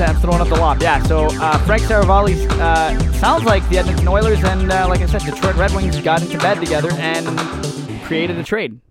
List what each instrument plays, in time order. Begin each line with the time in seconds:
Already playing: analog synth bass A1, ambient pad C4 D5 A5, analog synth pad G4
0.07 acid bass A2, kick, closed hi-hat, ride, cabasa
0.27 ambient pad G4
0.32 analog synth bass A1, acid bass A3, closed hi-hat, open hi-hat, low conga, cabasa
0.44 acid bass G2, snare, cabasa
0.55 acid bass B2, kick, snare, clap, closed hi-hat, ride, cabasa
0.69 analog synth bass A1, acid bass A1, cabasa
0.80 acid bass A2, cross-stick, closed hi-hat, open hi-hat, cabasa
0.93 analog synth bass E1, acid bass A2, cabasa
1.04 kick, closed hi-hat, ride, cabasa
1.18 analog synth bass A1, acid bass A3, cabasa
1.29 acid bass G2, closed hi-hat, open hi-hat, cabasa
1.42 acid bass B2, ambient pad E5, cross-stick, cabasa
1.53 acid bass A1, analog synth bass A1, kick, snare, clap, closed hi-hat, ride, cabasa
1.66 acid bass A2, snare, low conga, cabasa
1.78 acid bass A2, closed hi-hat, open hi-hat, cabasa
1.91 analog synth bass A1, closed hi-hat, cabasa
2.02 acid bass A3, kick, closed hi-hat, ride, cabasa
2.15 acid bass G2
2.27 analog synth bass A1, acid bass B2, vibraphone G4, kick, closed hi-hat, open hi-hat, low conga, cabasa
2.39 acid bass A1, cabasa
2.51 acid bass A2, kick, snare, clap, closed hi-hat, ride, cabasa
2.64 analog synth bass A1, acid bass A2, cabasa
2.75 closed hi-hat, open hi-hat, cabasa
2.88 analog synth bass E1, acid bass A3, cabasa
3.00 acid bass G2, kick, closed hi-hat, ride, low conga, cabasa
3.12 analog synth bass A1, acid bass B2, snare, cabasa
3.24 acid bass A1, closed hi-hat, open hi-hat, cabasa
3.37 acid bass A2, cross-stick, cabasa
3.48 analog synth bass A1, acid bass A2, kick, snare, clap, closed hi-hat, ride, cabasa
3.62 cabasa
3.73 acid bass A3, closed hi-hat, open hi-hat, cabasa
3.85 analog synth bass D2, acid bass G2, snare, cabasa
3.97 acid bass E3, ambient pad C4, kick, closed hi-hat, ride, cabasa
4.10 acid bass D2
4.21 analog synth bass D2, acid bass D3, closed hi-hat, open hi-hat, low conga, cabasa
4.27 ambient pad D5
4.35 acid bass D3, snare, cabasa
4.46 kick, snare, clap, closed hi-hat, ride, cabasa
4.51 ambient pad F4
4.59 analog synth bass D2, acid bass D4, cabasa
4.71 acid bass C3, cross-stick, closed hi-hat, open hi-hat, cabasa
4.83 analog synth bass A1, acid bass E3, cabasa
4.95 acid bass D2, kick, closed hi-hat, ride, cabasa
5.08 analog synth bass D2, acid bass D3, cabasa
5.19 acid bass D3, closed hi-hat, open hi-hat, cabasa
5.32 cross-stick, cabasa
5.43 analog synth bass D2, acid bass D4, kick, snare, clap, closed hi-hat, ride, cabasa
5.56 acid bass C3, snare, low conga, cabasa
5.68 acid bass E3, closed hi-hat, open hi-hat, cabasa
5.81 acid bass D2, analog synth bass D2, closed hi-hat, cabasa
5.93 acid bass D3, closed hi-hat, ride, cabasa
6.05 acid bass D3
6.17 closed hi-hat, open hi-hat, low conga, cabasa
6.30 acid bass D4, cabasa
6.41 acid bass C3, snare, clap, closed hi-hat, ride, cabasa
6.54 acid bass E3, cabasa
6.65 acid bass D2, closed hi-hat, open hi-hat, cabasa
6.79 acid bass D3, cabasa
6.90 acid bass D3, closed hi-hat, ride, low conga, cabasa
7.03 snare, cabasa
7.14 acid bass D4, closed hi-hat, open hi-hat, cabasa
7.27 acid bass C3, cross-stick, clap, cabasa
7.38 acid bass E3, snare, clap, closed hi-hat, ride, cabasa
7.52 acid bass D2, cabasa
7.63 acid bass D3, closed hi-hat, open hi-hat, cabasa
7.76 acid bass D3, snare, cabasa
7.88 acid bass A2, analog synth pad D4, downlifter
8.07 ambient pad E5
8.12 acid bass A3
8.25 acid bass G2
8.36 acid bass B2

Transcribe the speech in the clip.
I'm throwing up the lob. Yeah. So uh, Frank Seravalli uh, sounds like the Edmonton Oilers and, uh, like I said, Detroit Red Wings got into bed together and created a trade.